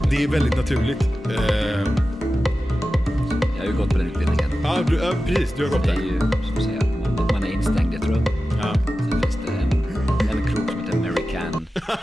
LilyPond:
<<
  \new Staff \with { instrumentName = "Kalimba" } { \time 4/4 \key g \dorian \tempo 4 = 124 r16 d'16 r16 bes16 g16 r16 f'16 r16 g'16 r16 g16 f16 r16 d'16 r16 bes16 | g16 r16 e'16 r16 g'16 r16 g16 e16 r16 d'16 r16 bes16 c'16 r16 g16 r16 | g'16 r16 g16 f16 r16 d'16 r16 bes16 g16 r16 f'16 r16 g'16 r16 g16 f16 | r16 d'16 r16 a16 g16 r16 e'16 r16 g'16 r16 g16 e16 r16 d'16 r16 a16 |
g16 r16 f'16 r16 g'16 r16 g16 f16 r16 d'16 r16 bes16 g16 r16 f'16 r16 | g'16 r16 g16 e16 r16 d'16 r16 bes16 g16 r16 e'16 r16 g'16 r16 g16 e16 | }
  \new Staff \with { instrumentName = "Detuned saw bass" } { \clef bass \time 4/4 \key g \dorian g,,16 r16 d,4 r4 r16 f,,16 r8 g,16 c,16 | r8 c,4 r8. c,16 r16 c,16 r8 c,16 g,,16 | g,,16 r16 d,4 r4 r16 f,,16 r8 g,16 c,16 | r8 a,,4 r8. a,,16 r16 a,,16 r8 a,,16 e,,16 |
g,,16 r16 d,4 r4 r16 f,,16 r8 g,16 c,16 | r8 c,4 r2 r8 | }
  \new DrumStaff \with { instrumentName = "Drums" } \drummode { \time 4/4 bd8. toml16 <bd ss>8 toml8 bd8 toml8 <bd ss>4 | bd8. toml16 <bd ss>8 toml8 <bd ss>16 bd16 toml8 <bd ss>4 | bd8. toml16 <bd ss>8 toml8 bd8 toml8 <bd ss>4 | bd8. toml16 <bd ss>8 toml8 bd8 toml8 <bd ss>4 |
bd8. toml16 <bd ss>8 toml8 bd8 toml8 <bd ss>4 | bd8. toml16 <bd ss>8 toml8 ss8 toml8 ss4 | }
>>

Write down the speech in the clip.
Det är väldigt naturligt. Ehm, Så är det. jag har ju gått på den utbildningen. ja, du, ja, precis. Du har gått Det är där. ju som du säger, man, man är instängd i ett rum. Ja, Sen finns det en, en krog som heter American.